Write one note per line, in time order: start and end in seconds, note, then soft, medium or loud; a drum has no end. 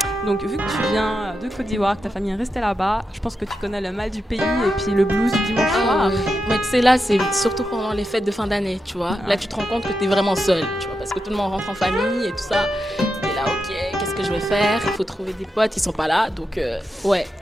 0.00 0.65 G4 medium
0.00 1.94 G4 medium
0.59 0.83 G3 soft
0.59 0.80 G#3 soft
0.59 0.77 G#4 medium
0.66 3.26 C4 soft
0.66 3.10 D4 soft
0.70 3.04 D#4 soft
0.70 2.78 G4 soft
0.77 2.74 G#4 soft
0.77 3.00 C5 medium
0.83 3.01 C5 medium
1.73 taiko high soft
3.51 taiko rim soft
4.39 4.70 D#4 medium
4.39 5.09 G4 medium
4.70 5.40 G4 medium
5.10 5.39 G4 medium
5.33 5.62 G#4 medium
5.33 5.64 G#4 medium
5.33 taiko high medium
5.56 6.32 G4 medium
5.56 6.33 G4 loud
6.26 6.49 G#4 medium
6.26 6.50 G#4 medium
6.50 7.25 G#4 medium
6.50 7.10 G#4 medium
7.11 7.26 G#4 medium
7.19 9.83 G4 medium
7.19 9.84 G4 medium
7.19 taiko rim soft
9.10 taiko high soft
9.59 9.90 G#4 soft
9.59 9.91 G#4 medium
9.84 10.11 G4 soft
9.84 10.11 G4 medium
10.11 10.43 G4 medium
10.11 10.43 G4 soft
10.37 10.68 G#4 soft
10.37 10.68 G#4 medium
10.62 12.66 G4 medium
10.62 11.65 G4 medium
11.11 taiko rim soft
11.59 11.82 G#4 medium
11.81 12.03 G#4 medium
11.81 12.04 G#4 medium
12.03 12.98 C5 medium
12.03 13.00 C5 medium
12.53 14.13 D5 medium
12.99 14.70 C5 medium
12.99 14.72 C5 medium
12.99 taiko high medium
13.23 13.52 G4 medium
13.23 13.53 G4 medium
13.46 13.99 G#4 medium
13.93 14.01 G4 medium
13.93 14.69 G4 medium
14.01 14.07 G4 soft
14.07 14.16 G4 soft
14.16 14.23 G4 soft
14.24 14.30 G4 soft
14.31 14.36 G4 soft
14.37 14.42 G4 soft
14.43 14.50 G4 soft
14.50 14.67 G4 medium
14.61 14.90 G#4 medium
14.61 14.92 G#4 medium
14.84 14.96 G4 medium
14.88 taiko rim medium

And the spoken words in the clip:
Donc, vu que tu viens de Côte d'Ivoire, que ta famille est restée là-bas, je pense que tu connais le mal du pays et puis le blues du dimanche Ah soir. ouais. Mais tu sais, là, c'est surtout pendant les fêtes de fin d'année, tu vois. Là, tu te rends compte que tu es vraiment seul, tu vois, parce que tout le monde rentre en famille et tout ça. Tu es là, ok, qu'est-ce que je vais faire? Il faut trouver des potes, ils sont pas là, donc euh, ouais.